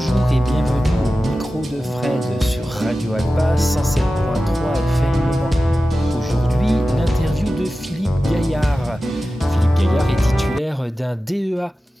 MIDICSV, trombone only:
0, 0, Header, 1, 2, 480
1, 0, Start_track
1, 0, Key_signature, 1, "minor"
1, 0, Tempo, 777807
1, 47, Time_signature, 4, 2, 24, 8
1, 6532, End_track
2, 0, Start_track
2, 0, Title_t, "Trombone"
2, 0, Program_c, 0, 57
2, 0, Note_on_c, 0, 48, 98
2, 65, Note_on_c, 0, 47, 108
2, 75, Note_off_c, 0, 48, 0
2, 540, Note_on_c, 0, 45, 93
2, 549, Note_off_c, 0, 47, 0
2, 849, Note_off_c, 0, 45, 0
2, 1024, Note_on_c, 0, 47, 97
2, 1711, Note_off_c, 0, 47, 0
2, 1975, Note_on_c, 0, 50, 109
2, 2426, Note_off_c, 0, 50, 0
2, 2457, Note_on_c, 0, 54, 108
2, 2695, Note_on_c, 0, 52, 115
2, 2705, Note_off_c, 0, 54, 0
2, 3411, Note_off_c, 0, 52, 0
2, 3414, Note_on_c, 0, 52, 109
2, 3658, Note_on_c, 0, 50, 91
2, 3667, Note_off_c, 0, 52, 0
2, 3895, Note_on_c, 0, 47, 97
2, 3904, Note_off_c, 0, 50, 0
2, 4850, Note_off_c, 0, 47, 0
2, 5814, Note_on_c, 0, 50, 102
2, 6033, Note_off_c, 0, 50, 0
2, 6057, Note_on_c, 0, 54, 97
2, 6295, Note_on_c, 0, 55, 105
2, 6304, Note_off_c, 0, 54, 0
2, 6530, Note_off_c, 0, 55, 0
2, 6532, End_track
0, 0, End_of_file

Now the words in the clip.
Bonjour et bienvenue au micro de Fred sur Radio Alpa 107.3 FM Le Mans. Aujourd'hui, l'interview de Philippe Gaillard. Philippe Gaillard est titulaire d'un DEA